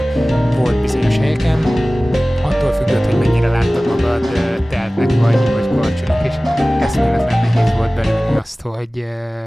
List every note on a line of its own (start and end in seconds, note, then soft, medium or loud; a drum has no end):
0.00 0.27 D2 medium
0.00 0.27 A#4 medium
0.00 0.31 C5 medium
0.15 0.63 C3 medium
0.15 0.64 D#3 medium
0.15 0.64 A#3 medium
0.15 0.64 D5 medium
0.28 0.64 A#1 medium
0.28 0.68 A#4 medium
0.28 ride medium
0.33 1.01 D#4 medium
0.52 ride soft
0.65 1.01 C2 medium
0.65 0.89 G#4 medium
0.65 hi-hat pedal soft
0.65 ride medium
0.89 1.61 C4 soft
0.89 1.60 G4 medium
0.89 ride soft
1.02 1.38 A1 medium
1.02 1.24 C3 medium
1.02 1.25 G3 medium
1.02 1.25 A3 medium
1.02 1.25 D#4 medium
1.02 ride medium
1.39 1.52 A#1 medium
1.39 hi-hat pedal medium
1.39 ride medium
1.52 1.63 A1 medium
1.52 snare soft
1.63 1.75 G1 medium
1.63 2.12 C3 medium
1.63 2.12 G#3 medium
1.63 2.12 A#3 medium
1.63 2.12 F#4 medium
1.63 snare soft
1.63 ride soft
1.76 2.12 G#1 medium
1.76 ride medium
2.01 kick soft
2.12 2.49 F1 medium
2.12 2.48 C5 medium
2.12 hi-hat pedal medium
2.12 ride medium
2.38 ride soft
2.50 2.86 G1 medium
2.50 3.22 A#4 medium
2.50 2.89 D5 loud
2.50 ride medium
2.87 3.23 G#1 medium
2.87 3.27 C5 medium
2.87 hi-hat pedal medium
2.87 ride medium
3.12 3.24 D3 medium
3.12 3.24 G3 medium
3.12 3.24 A#3 medium
3.12 3.24 F4 medium
3.12 ride soft
3.24 3.60 A#1 medium
3.24 3.60 A#4 medium
3.24 ride medium
3.28 3.97 F4 medium
3.61 3.97 F2 medium
3.61 3.87 G#4 medium
3.61 hi-hat pedal soft
3.61 ride medium
3.74 snare soft
3.85 4.56 C#4 soft
3.85 4.56 G4 medium
3.85 snare soft
3.85 ride soft
3.98 4.35 D#2 medium
3.98 ride medium
4.22 snare soft
4.35 4.57 F2 medium
4.35 snare soft
4.35 hi-hat pedal soft
4.35 ride medium
4.59 muted upright bass stroke soft
4.59 kick soft
4.72 5.09 G2 medium
4.72 ride medium
4.97 5.44 C#3 medium
4.97 5.44 G3 medium
4.97 5.45 C4 medium
4.97 5.45 F4 medium
5.09 5.45 A#2 medium
5.09 hi-hat pedal medium
5.09 ride medium
5.22 snare soft
5.33 5.70 G4 medium
5.33 6.10 C5 medium
5.33 snare soft
5.33 ride soft
5.46 5.59 G#2 medium
5.46 ride medium
5.59 5.70 G2 soft
5.70 5.83 D#2 medium
5.70 5.83 D3 medium
5.70 5.83 A#3 medium
5.70 5.83 C4 medium
5.70 5.83 G4 medium
5.83 6.19 F2 medium
5.83 hi-hat pedal medium
5.83 ride medium
6.07 6.46 D#5 medium
6.07 kick medium
6.07 ride medium
6.21 6.56 D#2 medium
6.44 6.59 F5 medium
6.44 snare soft
6.57 6.93 D2 medium
6.57 6.79 D3 medium
6.57 6.79 A#3 medium
6.57 6.79 C4 medium
6.57 6.79 G4 medium
6.57 6.81 G5 loud
6.57 hi-hat pedal soft
6.57 ride medium
6.81 6.87 G#5 medium
6.81 snare soft
6.93 7.30 C2 medium
6.93 7.16 D#3 medium
6.93 7.16 A#3 medium
6.93 7.16 C4 medium
6.93 7.16 G4 medium
6.93 ride medium
6.98 7.66 A#4 medium
6.98 7.18 F5 medium
7.19 7.24 D#5 medium
7.30 7.66 A#1 medium
7.30 7.38 G5 medium
7.30 hi-hat pedal soft
7.30 ride medium
7.43 snare soft
7.53 8.25 A4 medium
7.53 7.90 F5 medium
7.53 snare soft
7.53 ride soft
7.67 8.03 F1 medium
7.67 ride medium
8.04 8.39 A1 medium
8.04 8.38 C#5 medium
8.04 hi-hat pedal medium
8.04 ride medium
8.28 8.39 D3 medium
8.28 8.39 A#3 medium
8.28 8.39 C4 medium
8.28 8.39 A#4 medium